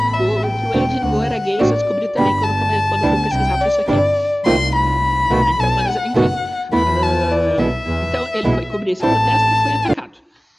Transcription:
Already playing: A1 B3 C4 A4 B5
0.14 E5
0.43 G5
0.73 E1 D3 A3 B3 C4 F#4 A4
1.02 D2 C4 D4 F#4 F#5
1.59 A1 D3 A3 C4 D4 F#4 D5
2.17 G1 B2 D3 G3 B3 D4 G4 B5
2.44 A5
3.03 D2 C3 E3 G3 B3 D4 E4 G4
3.31 C2 C4 D4 E4 G5
3.61 D5
3.88 G1 C3 E3 G3 C4 D4 E4 D5
4.45 C2 C3 D#3 A3 C4 D#4 F4 C6
4.76 B5
5.30 C2 B2 D#3 A3 B3 D#4 F4 F#4
5.58 B1 B3 D#4 A4 A5
5.88 F#5
6.15 F#1 B2 D#3 A3 B3 D#4 F#4 A4 F#5
6.72 E2 E3 A3 B3 E4 A4 B5
7.03 A5
7.31 D5
7.57 B1 B2 E3 G#3 B3 E4 A4 E5
7.86 E2 B3 E4 G#4
8.44 B1 B2 E3 G#3 B3 E4 G#4
9.02 A1 E3 G3 C4 E4 G4 A4 A5
9.88 E1 D3 A3 C4 D4 F4 G4 A4 F5

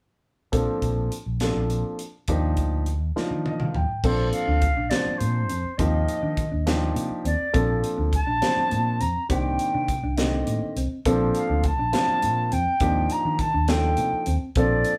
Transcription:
0.52 A#1 F3 A#3 C4 D4 A4, kick, closed hi-hat
0.82 A#1, kick, closed hi-hat
1.12 closed hi-hat
1.26 A#1
1.40 F3 A#3 C4 D4 A4, snare, closed hi-hat
1.55 A#1
1.70 closed hi-hat
1.99 closed hi-hat
2.28 D#2 F3 A#3 D4 D#4 G4, kick, closed hi-hat
2.57 D2, kick, closed hi-hat
2.86 closed hi-hat
3.01 D#2
3.16 F3 A#3 D4 D#4 F4, snare
3.31 D#3
3.46 D#5, high tom
3.60 D#3 F5, mid tom
3.75 D#2 G5, mid tom
4.04 A#1 F3 A#3 C4 D4 A4 C5, kick, crash
4.31 F5, closed hi-hat
4.47 D2 D4
4.62 kick, closed hi-hat
4.77 A#1 D4
4.89 F3 A#3 C4 D4 C5 D5, snare, closed hi-hat
5.06 muted fretless electric bass stroke
5.18 A#2 A#3 C5, closed hi-hat
5.50 F2 C4, closed hi-hat
5.65 muted fretless electric bass stroke
5.77 D#2 F3 A#3 C4 D#4 F4 G4 D#5, kick, closed hi-hat
6.08 closed hi-hat
6.23 D#3 D4
6.37 kick, closed hi-hat
6.52 D#2 D4
6.67 F3 A#3 D4 D#4 G4, snare, closed hi-hat
6.96 C3 A#3, closed hi-hat
7.10 muted fretless electric bass stroke
7.25 D#2 C4 D5, closed hi-hat
7.54 A#1 F3 A#3 C4 D4 A4, kick, closed hi-hat
7.84 closed hi-hat
7.98 D2 D4
8.13 A5, kick, closed hi-hat
8.27 A#1 D4
8.42 F3 A#3 C4 D4 C5, snare, closed hi-hat
8.57 muted fretless electric bass stroke
8.71 A#2 A#3, closed hi-hat
9.00 F2 C4 A#5, closed hi-hat
9.16 muted fretless electric bass stroke
9.29 C2 D#3 A#3 C4 D4 G4 G5, kick, closed hi-hat
9.59 closed hi-hat
9.74 C3 D4
9.88 kick, closed hi-hat
10.03 C2 D4
10.16 D3 D#3 A#3 C4 G4 D#5, snare, closed hi-hat
10.47 A2 A#3, closed hi-hat
10.62 muted fretless electric bass stroke
10.76 C2 C4, closed hi-hat
11.05 A#1 F3 A#3 C4 D4 A4, kick, closed hi-hat
11.35 F5, closed hi-hat
11.49 D2 D4
11.64 A5, kick, closed hi-hat
11.79 A#1 D4
11.93 F3 A#3 C4 D4 F4, snare, closed hi-hat
12.08 muted fretless electric bass stroke
12.22 A#2 A#3, closed hi-hat
12.52 F2 C4 G5, closed hi-hat
12.67 muted fretless electric bass stroke
12.80 D#2 F3 A#3 C4 D4 D#4 G4, kick, closed hi-hat
13.10 A#5, closed hi-hat
13.25 D#3 D4
13.39 A5, kick, closed hi-hat
13.54 D#2 D4
13.68 F3 A#3 D4 D#4 A4 G5, snare, closed hi-hat
13.97 C3 A#3, closed hi-hat
14.13 muted fretless electric bass stroke
14.26 D#2 C4, closed hi-hat
14.55 A#1 F3 A#3 C4 D4 A4 D5, kick, closed hi-hat
14.85 closed hi-hat

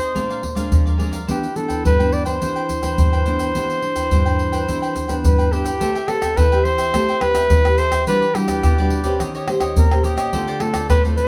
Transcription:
Already playing: C3 C4 D#4 G#4 C5
0.00 G#4 C5 D#5, pandeiro, shaker, surdo
0.15 A#2 G#3 C4 D4 G#4 A#4 D5 F5, pandeiro, shaker, surdo
0.29 A#4 D5 F5, pandeiro, shaker
0.43 muted cavaquinho stroke, pandeiro, surdo
0.55 G#3 C4 D4 A#4 D5 F5, pandeiro, shaker, surdo
0.72 F3, pandeiro, shaker, surdo
0.86 A#4 D5 F5, pandeiro, shaker
0.98 G#3 C4 D4 G#4 A#4 D5 F5, pandeiro
1.12 A#4 D5 F5, pandeiro, shaker, surdo
1.27 C3 E3 B3 D4 E4 G4 B4 C5 G5, pandeiro, shaker, surdo
1.43 pandeiro, shaker
1.55 E3 B3 D4 A4, muted cavaquinho stroke, pandeiro, shaker
1.68 B4 C5 G5, pandeiro, shaker, surdo
1.84 G2 E4 B4 C5 G5, pandeiro, shaker, surdo
1.99 E3 B3 D4 B4 C5 G5, pandeiro, shaker
2.12 D5, pandeiro
2.25 E3 B3 D4 B4 C5 G5, pandeiro, shaker, surdo
2.41 C3 E3 D4 E4 B4 C5 G5, pandeiro, shaker, surdo
2.56 B4 C5 G5, pandeiro, shaker
2.69 muted cavaquinho stroke, pandeiro, shaker, surdo
2.82 E3 D4 B4 C5 G5, pandeiro, shaker, surdo
2.98 G2, pandeiro, shaker, surdo
3.12 B4 C5 G5, pandeiro, shaker
3.25 E3 B3 D4 E4 B4 C5 G5, pandeiro, shaker
3.39 B4 C5 G5, pandeiro, shaker, surdo
3.55 C3 E3 B3 D4 E4 B4 C5 G5, pandeiro, shaker, surdo
3.70 pandeiro, shaker
3.82 E3 D4, muted cavaquinho stroke, pandeiro
3.96 B4 C5 G5, pandeiro, shaker, surdo
4.11 G2 E4 B4 C5 G5, pandeiro, shaker, surdo
4.25 E3 D4 B4 C5 G5, pandeiro, shaker
4.39 pandeiro
4.52 B4 C5 G5, pandeiro, shaker, surdo
4.68 C3 E3 D4 E4 B4 C5 G5, pandeiro, shaker, surdo
4.82 B4 C5 G5, pandeiro, shaker
4.95 muted cavaquinho stroke, pandeiro, shaker, surdo
5.08 E3 B3 D4 B4 C5 G5, pandeiro, shaker, surdo
5.24 G2 B4, pandeiro, shaker, surdo
5.38 B4 C5 G5, pandeiro, shaker
5.51 E3 B3 D4 E4 G4 B4 C5 G5, pandeiro
5.65 B4 C5 G5, pandeiro, shaker, surdo
5.80 A3 C4 G4 A4 B4 C5 E5 G5, pandeiro, shaker, surdo
5.95 C5 E5 G5, pandeiro, shaker
6.08 C4 G4 A4 B4, muted cavaquinho stroke, pandeiro, tamborim
6.21 C5 E5 G5, pandeiro, tamborim, shaker, surdo
6.37 E3 A4 B4 C5 E5 G5, pandeiro, tamborim, shaker, surdo
6.52 C4 G4 B4 C5 E5 G5, pandeiro, shaker
6.64 C5, pandeiro
6.78 C5 E5 G5, pandeiro, shaker, surdo
6.94 A3 C4 G4 A4 B4 C5 E5 G5, pandeiro, tamborim, shaker, surdo
7.08 C5 E5 G5, pandeiro, shaker
7.21 C4 G4 B4, muted cavaquinho stroke, pandeiro, tamborim, surdo
7.35 E5 G5, pandeiro, tamborim, shaker, surdo
7.50 E3, pandeiro, shaker, surdo
7.65 C4 G4 B4, pandeiro, tamborim, shaker
7.77 A4 C5 E5 G5, pandeiro, shaker
7.91 C5 E5 G5, pandeiro, tamborim, shaker, surdo
8.07 E3 G3 D4 E4 F#4 G4 B4 D5, pandeiro, shaker, surdo
8.21 G4 B4 D5, pandeiro, shaker
8.35 G3 D4 F#4 G4, muted cavaquinho stroke, pandeiro, tamborim, shaker
8.47 G4 B4 D5, pandeiro, tamborim, shaker, surdo
8.63 E4 G4 B4 D5, pandeiro, tamborim, shaker, surdo
8.78 G3 D4 F#4 G4 B4 D5, pandeiro, shaker
8.90 pandeiro
9.04 C#4 G4 B4 C5 D5, pandeiro, shaker, surdo
9.19 D#3 D#4 G4 C#5 D#5, pandeiro, tamborim, shaker, surdo
9.35 G4 C#5 D#5, pandeiro, shaker
9.48 C#4 G4 C5, muted cavaquinho stroke, pandeiro, tamborim
9.60 G4 C#5 D#5, pandeiro, tamborim, shaker, surdo
9.77 A#2 A#4, pandeiro, shaker, surdo
9.91 C#4 G4 C5, pandeiro, tamborim, shaker
10.03 D#4 G4 C#5 D#5, pandeiro, shaker
10.17 G4 C#5 D#5, pandeiro, tamborim, shaker, surdo
10.33 D3 A3 C4 F4 A4 C5 D5, pandeiro, shaker, surdo
10.47 A4 C5 D5, pandeiro, shaker
10.60 A3 C4 F4 A4, muted cavaquinho stroke, pandeiro, tamborim
10.74 A4 C5 D5, pandeiro, tamborim, shaker, surdo
10.90 A2 F4 A4 B4 C5 D5, pandeiro, tamborim, shaker, surdo
11.04 A3 C4 F4 A4 C5 D5, pandeiro, shaker
11.17 C5, pandeiro, shaker

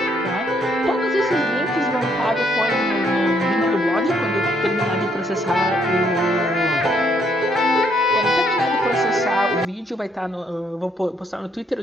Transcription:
Already playing: E3 C4 A4 B4
0.08 G4
0.14 F4
0.25 E3 C4 E4 A4 B4
0.47 C4 A4 B4
0.61 E3 C4 A4 B4
0.83 C4 A4 B4
0.97 E4
1.18 C4 A4 B4
1.26 C4
1.31 G2 D3 B3 D4
1.66 G2 D3 B3 D4
1.89 D3 B3 D4
1.94 F4
2.01 G2 D3 B3 D4 G4
2.23 D3 B3 D4
2.35 B4
2.69 G2 E3 C4 E4 A4
2.91 G4
3.04 G2 E3 C4 E4
3.27 E3 C4 E4
3.39 G2 E3 C4 E4
3.61 E3 C4 E4
3.68 D4
3.75 E4
3.96 E3 C4 E4
4.04 E4
4.08 A2 D3 A3 F4
4.43 A2 D3 A3 F4
4.65 D3 A3 F4
4.79 A2 D3 A3 F4
5.01 D3 A3 F4
5.34 D3 A3 F4
5.47 A2 D3 A3 F4 A5
5.51 A4
5.68 G4 G5
5.81 A2 D3 A3 F4 F5
6.03 D3 A3 E4 F4 E5
6.15 A2 D3 A3 D4 F4 D5
6.38 D3 A3 F4
6.44 E4 E5
6.51 F4 F5
6.70 D3 A3 F4
6.82 E3 C4 D4 A4 B4
6.87 E4 E5
7.20 E3 C4 E4 A4 B4 E5
7.41 C4 A4 B4
7.48 G4 G5
7.55 E3 C4 A4 B4 A5
7.76 C4 A4 B4
7.84 C5
7.90 B4 B5
8.11 C4 A4 B4
8.23 E3 B3 G4 B4 B5
8.47 A4
8.58 E3 B3 G4 B4 G5
8.71 A5
8.79 B3 F4 G4 B4 G5
8.92 E3 B3 E4 G4 B4 E5
9.15 B3 G4 B4
9.22 F4
9.27 G4 G5
9.49 B3 G4 B4
9.56 E4 E5
9.61 E3

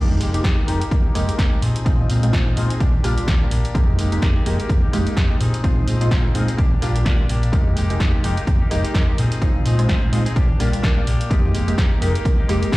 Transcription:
Already playing: F2 G#3 A#3 D#4 G4
0.00 G4
0.20 F1 G#3 A#3 D#4 G4, open hi-hat
0.33 G#3 A#3 D#4 G4, closed hi-hat
0.44 F2 G#3 A#3 D#4 G4, kick, snare, closed hi-hat
0.67 F1 G#3 A#3 D#4 G4, open hi-hat
0.81 A#3 D#4 G4, closed hi-hat
0.91 F2, kick, closed hi-hat
1.04 A#3 D#4 G4, muted fingered electric bass stroke
1.14 F1 G#3 A#3 D#4 G4, cross-stick, open hi-hat
1.28 A#3 D#4 G4, muted fingered electric bass stroke, closed hi-hat
1.38 F2 G#3 A#3 D#4 G4, kick, snare, closed hi-hat
1.52 G#3 A#3 D#4 G4
1.61 A#2 F3 C4 D#4 G#4, open hi-hat
1.76 closed hi-hat
1.85 A#1 F3 G#3 C4 D#4 F4 G#4, kick, closed hi-hat
1.99 shaker
2.09 A#2 F3 C4 D#4 G#4, open hi-hat
2.23 G#3 C4 D#4 F4, closed hi-hat
2.33 A#1 F3 C4 D#4 G#4, kick, snare, closed hi-hat
2.56 A#2 F3 G#3 C4 D#4 F4 G#4, open hi-hat
2.69 C4 D#4 G#4, closed hi-hat
2.80 D#2 A#3 D4 G4, kick, closed hi-hat
2.93 D4 G4, muted fingered electric bass stroke
3.03 A#1 G3 A#3 D4 F4 G4, cross-stick, open hi-hat
3.17 D4 G4, muted fingered electric bass stroke, closed hi-hat
3.27 D#2 A#3 D4 G4, kick, snare, closed hi-hat
3.41 G3 A#3 D4 F4
3.51 A#1 A#3 D4 G4, open hi-hat
3.65 closed hi-hat
3.74 F2 G#3 A#3 D#4 G4, kick, closed hi-hat
3.88 shaker
3.98 F1 G#3 A#3 D#4 G4, open hi-hat
4.12 G#3 A#3 D#4 G4, closed hi-hat
4.22 F2 G#3 A#3 D#4 G4, kick, snare, closed hi-hat
4.45 F1 G#3 A#3 D#4 G4, open hi-hat
4.59 A#3 D#4 G4, closed hi-hat
4.69 F2, kick, closed hi-hat
4.82 A#3 D#4 G4, muted fingered electric bass stroke
4.92 F1 G#3 A#3 D#4 G4, cross-stick, open hi-hat
5.06 A#3 D#4 G4, muted fingered electric bass stroke, closed hi-hat
5.16 F2 G#3 A#3 D#4 G4, kick, snare, closed hi-hat
5.30 G#3 A#3 D#4 G4
5.40 A#2 F3 C4 D#4 G#4, open hi-hat
5.54 closed hi-hat
5.63 A#1 F3 G#3 C4 D#4 F4 G#4, kick, closed hi-hat
5.78 shaker
5.87 A#2 F3 C4 D#4 G#4, open hi-hat
6.01 G#3 C4 D#4 F4, closed hi-hat
6.10 A#1 F3 C4 D#4 G#4, kick, snare, closed hi-hat
6.25 cross-stick
6.34 A#2 F3 G#3 C4 D#4 F4 G#4, open hi-hat
6.47 C4 D#4 G#4, closed hi-hat
6.57 D#2 A#3 D4 G4, kick, closed hi-hat
6.71 D4 G4, muted fingered electric bass stroke, shaker
6.81 A#1 G3 A#3 D4 F4 G4, cross-stick, open hi-hat
6.94 D4 G4, closed hi-hat
7.05 D#2 A#3 D4 G4, kick, snare, closed hi-hat
7.19 G3 A#3 D4 F4
7.28 A#1 A#3 D4 G4, open hi-hat
7.43 closed hi-hat
7.52 F2 G#3 A#3 D#4 G4, kick, closed hi-hat
7.67 shaker
7.76 F1 G#3 A#3 D#4 G4, open hi-hat
7.90 G#3 A#3 D#4 G4, closed hi-hat
7.99 F2 G#3 A#3 D#4 G4, kick, snare, closed hi-hat
8.23 F1 G#3 A#3 D#4 G4, open hi-hat
8.36 A#3 D#4 G4, closed hi-hat
8.47 F2, kick, closed hi-hat
8.60 A#3 D#4 G4, muted fingered electric bass stroke
8.70 F1 G#3 A#3 D#4 G4, cross-stick, open hi-hat
8.83 A#3 D#4 G4, muted fingered electric bass stroke, closed hi-hat
8.94 F2 G#3 A#3 D#4 G4, kick, snare, closed hi-hat
9.08 G#3 A#3 D#4 G4
9.17 A#2 F3 C4 D#4 G#4, open hi-hat, shaker
9.32 closed hi-hat
9.41 A#1 F3 G#3 C4 D#4 F4 G#4, kick, closed hi-hat
9.55 shaker
9.65 A#2 F3 C4 D#4 G#4, open hi-hat
9.78 G#3 C4 D#4 F4, closed hi-hat
9.89 A#1 F3 C4 D#4 G#4, kick, snare, closed hi-hat
10.12 A#2 F3 G#3 C4 D#4 F4 G#4, open hi-hat, shaker
10.25 C4 D#4 G#4, closed hi-hat
10.36 D#2 A#3 D4 G4, kick, closed hi-hat
10.49 D4 G4, muted fingered electric bass stroke
10.59 A#1 G3 A#3 D4 F4 G4, cross-stick, open hi-hat
10.73 D4 G4, muted fingered electric bass stroke, closed hi-hat
10.83 D#2 A#3 D4 G4, kick, snare, closed hi-hat
10.97 G3 A#3 D4 F4
11.06 A#1 A#3 D4 G4, open hi-hat
11.21 closed hi-hat, shaker
11.30 F2 G#3 A#3 D#4 G4, kick, closed hi-hat
11.44 shaker
11.54 F1 G#3 A#3 D#4 G4, open hi-hat, shaker
11.67 G#3 A#3 D#4 G4, closed hi-hat, shaker
11.77 F2 G#3 A#3 D#4 G4, kick, snare, closed hi-hat
12.01 F1 G#3 A#3 D#4 G4, open hi-hat
12.14 A#3 D#4 G4, closed hi-hat, shaker
12.25 F2, kick, closed hi-hat, shaker
12.38 A#3 D#4 G4, muted fingered electric bass stroke
12.48 F1 G#3 A#3 D#4 G4, cross-stick, open hi-hat, shaker
12.62 A#3 D#4 G4, muted fingered electric bass stroke, closed hi-hat
12.72 F2 G#3 A#3, kick, snare, closed hi-hat

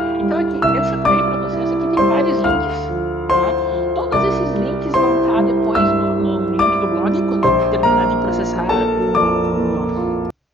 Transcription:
Already playing: A2 G3 E4 E5 F5 G5 E6 F6 G6
0.21 G3
0.62 C2 E5 E6
1.05 G3 D5 D6
1.52 E4
1.97 G3 C5 C6
2.44 D2 F5 F6
2.89 F3
3.30 F4 C5 C6
3.72 F3
4.12 C2 D5 D6
4.54 G3
4.94 E4 C5 C6
5.36 G3
5.75 G2 E5 E6
6.19 G3
6.59 E4 D5 D6
7.02 G3
7.43 A#1 C5 C6
7.83 A#3 A#4 A#5
8.27 F4
8.69 A#3 A4 A5
9.15 F2 D5 D6
9.56 A#3
9.97 F4

